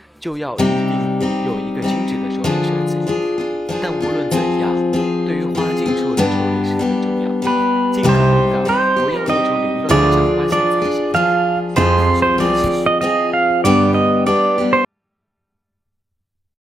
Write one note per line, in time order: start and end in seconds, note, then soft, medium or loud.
0.58 1.21 C3 medium
0.58 1.19 G3 medium
0.58 1.20 C4 medium
0.58 1.21 D#4 medium
0.58 1.22 G4 medium
1.20 1.81 G3 soft
1.20 1.83 C4 soft
1.20 1.83 D#4 soft
1.20 1.84 G4 medium
1.82 2.44 G3 soft
1.82 2.45 C4 soft
1.82 2.45 D#4 medium
1.82 2.46 G4 soft
2.44 3.07 D3 medium
2.44 3.06 F3 medium
2.44 3.06 D4 medium
2.44 3.08 F4 medium
2.44 3.09 G#4 medium
3.07 3.38 F3 soft
3.07 3.39 D4 soft
3.07 3.38 F4 soft
3.07 3.37 G#4 soft
3.38 3.69 D4 soft
3.38 3.69 F4 soft
3.38 3.69 G#4 soft
3.69 4.00 F3 soft
3.69 4.01 D4 soft
3.69 4.01 F4 medium
3.69 3.99 G#4 medium
4.00 4.31 D4 soft
4.00 4.31 F4 soft
4.00 4.32 G#4 soft
4.31 4.92 F3 medium
4.31 4.92 C4 medium
4.31 4.93 F4 medium
4.31 4.95 G#4 medium
4.93 5.54 F3 soft
4.93 5.55 C4 soft
4.93 5.56 F4 soft
4.93 5.57 G#4 soft
5.55 5.87 F3 medium
5.55 5.87 C4 soft
5.55 5.86 F4 medium
5.55 5.84 G#4 medium
5.86 6.18 C4 soft
5.86 6.18 F4 soft
5.86 6.18 G#4 soft
6.17 6.80 G2 medium
6.17 6.80 D3 medium
6.17 6.78 G3 medium
6.17 6.79 B3 medium
6.17 6.81 D4 medium
6.17 6.81 G4 medium
6.79 7.41 G3 medium
6.79 7.42 B3 soft
6.79 7.43 D4 soft
6.79 7.44 G4 soft
7.42 8.03 G3 medium
7.42 8.05 B3 soft
7.42 8.05 D4 soft
7.42 8.04 G4 soft
7.47 8.09 B4 medium
8.03 8.34 C2 medium
8.03 8.66 C3 medium
8.03 8.64 G3 medium
8.03 8.65 C4 medium
8.03 8.66 D#4 medium
8.03 8.67 G4 medium
8.09 8.68 C5 medium
8.65 8.97 G3 soft
8.65 8.98 C4 soft
8.65 8.97 D#4 soft
8.65 8.95 G4 medium
8.65 9.17 C5 medium
8.96 9.26 C4 soft
8.96 9.27 D#4 soft
8.96 9.28 G4 soft
9.17 9.29 A#4 medium
9.26 9.89 G3 soft
9.26 9.89 C4 medium
9.26 9.90 D#4 soft
9.26 9.90 G4 soft
9.26 9.90 D#5 medium
9.89 10.20 D2 medium
9.89 10.52 D3 medium
9.89 10.50 F3 medium
9.89 10.51 D4 medium
9.89 10.52 F4 medium
9.89 10.53 G#4 medium
9.89 10.51 D5 medium
10.51 10.83 F3 soft
10.51 10.84 D4 medium
10.51 10.83 F4 soft
10.51 10.80 G#4 soft
10.51 11.14 D5 medium
10.82 11.14 D4 soft
10.82 11.15 F4 soft
10.82 11.14 G#4 soft
11.14 11.75 F3 medium
11.14 11.76 D4 soft
11.14 11.76 F4 medium
11.14 11.77 G#4 medium
11.14 11.58 F5 medium
11.76 12.07 F2 medium
11.76 12.37 F3 medium
11.76 12.39 C4 medium
11.76 12.39 F4 medium
11.76 12.40 G#4 medium
11.76 12.21 C5 medium
12.22 12.39 C5 medium
12.38 13.00 F3 medium
12.38 13.01 C4 medium
12.38 13.02 F4 medium
12.38 13.02 G#4 medium
12.38 12.86 D5 medium
12.86 13.00 D#5 medium
13.01 13.64 F3 medium
13.01 13.64 C4 medium
13.01 13.65 F4 medium
13.01 13.65 G#4 medium
13.01 13.33 D#5 medium
13.33 13.62 F5 medium
13.64 13.93 G2 medium
13.64 14.26 G2 medium
13.64 14.27 D3 medium
13.64 14.26 G3 medium
13.64 14.26 B3 medium
13.64 14.28 G4 medium
13.64 13.94 D5 medium
13.94 14.24 D#5 medium
14.26 14.57 G3 soft
14.26 14.57 B3 soft
14.26 14.58 D4 medium
14.26 14.57 G4 medium
14.26 14.74 D5 medium
14.58 14.85 G3 soft
14.58 14.85 B3 soft
14.58 14.85 D4 soft
14.58 14.85 G4 soft
14.73 14.85 C5 medium